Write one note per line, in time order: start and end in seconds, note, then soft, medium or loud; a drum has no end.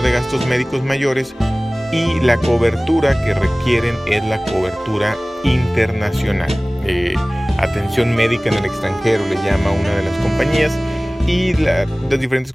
0.00 0.37 A1 loud
0.00 3.39 A3 medium
0.00 3.26 C4 medium
0.00 3.39 C4 medium
0.00 3.39 E4 medium
0.00 3.26 G4 medium
0.00 3.40 G4 medium
0.00 1.02 A4 loud
0.00 3.26 C5 loud
0.05 kick medium
0.05 ride medium
0.37 1.36 E2 loud
0.37 snare loud
0.37 ride medium
0.72 ride medium
1.06 ride medium
1.40 2.04 A2 loud
1.40 1.48 D5 medium
1.40 1.49 E5 medium
1.40 1.74 G5 loud
1.40 kick medium
1.40 ride medium
1.73 2.09 E5 loud
1.73 ride medium
2.07 2.39 E2 loud
2.07 2.43 C5 medium
2.07 ride medium
2.41 3.05 E2 loud
2.41 2.74 D5 medium
2.41 snare loud
2.41 ride medium
2.75 3.08 G5 loud
2.75 ride medium
3.09 3.40 G1 medium
3.09 3.44 E5 loud
3.09 kick medium
3.09 snare soft
3.09 ride medium
3.42 4.44 F1 loud
3.42 7.44 C4 medium
3.42 7.44 F4 medium
3.42 7.45 F4 medium
3.42 7.44 A4 medium
3.42 7.45 A4 medium
3.42 3.75 C5 loud
3.42 7.44 E5 medium
3.42 kick loud
3.42 ride medium
3.78 4.10 D5 medium
3.78 ride medium
4.11 4.46 G5 loud
4.11 ride medium
4.44 5.41 C2 loud
4.44 4.79 E5 medium
4.44 snare loud
4.44 ride medium
4.77 5.14 C5 medium
4.77 ride medium
5.12 5.45 D5 medium
5.12 ride medium
5.46 6.10 F2 loud
5.46 5.79 A4 loud
5.46 kick medium
5.46 ride medium
5.80 ride medium
6.13 6.44 C2 loud
6.13 snare soft
6.13 ride medium
6.47 7.11 C2 medium
6.47 snare loud
6.47 ride medium
6.82 ride medium
7.15 7.46 C2 medium
7.15 7.24 F5 medium
7.15 7.21 A5 medium
7.15 7.34 D6 loud
7.15 kick medium
7.15 snare soft
7.15 ride medium
7.32 7.49 G#5 medium
7.47 8.50 E1 loud
7.47 11.51 G#3 medium
7.47 11.36 D4 medium
7.47 11.51 D4 medium
7.47 11.51 E4 medium
7.47 12.22 G4 medium
7.47 11.50 G4 medium
7.47 7.64 G5 loud
7.47 kick loud
7.47 ride medium
7.65 7.83 E5 medium
7.81 8.00 G5 loud
7.81 ride medium
7.98 8.14 E5 loud
8.15 8.31 D#5 loud
8.15 ride medium
8.33 8.49 D5 medium
8.49 9.47 B1 loud
8.49 8.65 G#4 medium
8.49 snare loud
8.49 ride medium
8.67 8.85 D5 loud
8.84 9.00 G#4 loud
8.84 ride medium
9.01 9.18 G4 medium
9.17 9.33 E4 medium
9.17 ride medium
9.35 9.51 G4 loud
9.49 10.15 E2 loud
9.49 9.83 E4 loud
9.49 kick medium
9.49 ride medium
9.84 11.84 E4 loud
9.84 ride medium
10.19 10.50 B1 medium
10.19 snare soft
10.19 ride medium
10.52 11.16 B1 medium
10.52 snare loud
10.52 ride medium
10.87 ride medium
11.20 11.51 B1 loud
11.20 kick medium
11.20 snare soft
11.20 ride medium
11.52 12.22 A1 loud
11.52 12.22 C4 medium
11.52 12.22 E4 medium
11.52 12.22 G4 medium
11.52 12.22 A4 medium
11.52 kick loud
11.52 ride loud
11.87 ride medium